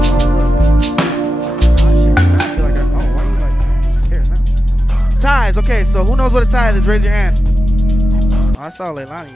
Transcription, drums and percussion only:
0.03 cabasa
0.19 cabasa
0.82 cabasa
0.98 snare, cabasa
1.61 cabasa
1.77 cabasa
2.17 cross-stick
2.40 cross-stick, cabasa

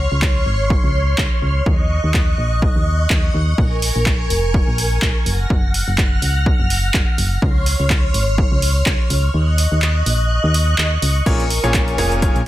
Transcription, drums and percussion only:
0.22 kick, clap
0.70 kick
1.18 kick, clap
1.66 kick
2.14 kick, clap
2.62 kick
3.10 kick, clap
3.58 kick
3.82 open hi-hat
4.06 kick, clap
4.30 open hi-hat
4.54 kick
4.78 open hi-hat
5.02 kick, clap
5.26 open hi-hat
5.50 kick
5.74 open hi-hat
5.98 kick, clap
6.22 open hi-hat
6.46 kick
6.70 open hi-hat
6.94 kick, clap
7.18 open hi-hat
7.42 kick
7.66 open hi-hat
7.90 kick, clap
8.14 open hi-hat
8.38 kick
8.62 open hi-hat
8.86 kick, clap
9.10 open hi-hat
9.58 open hi-hat
9.82 clap
10.06 open hi-hat
10.54 open hi-hat
10.78 clap
11.02 open hi-hat
11.26 kick, closed hi-hat, crash
11.40 closed hi-hat
11.50 open hi-hat
11.64 closed hi-hat
11.74 kick, clap, closed hi-hat
11.88 closed hi-hat
11.98 open hi-hat
12.12 closed hi-hat
12.22 kick, closed hi-hat
12.36 closed hi-hat

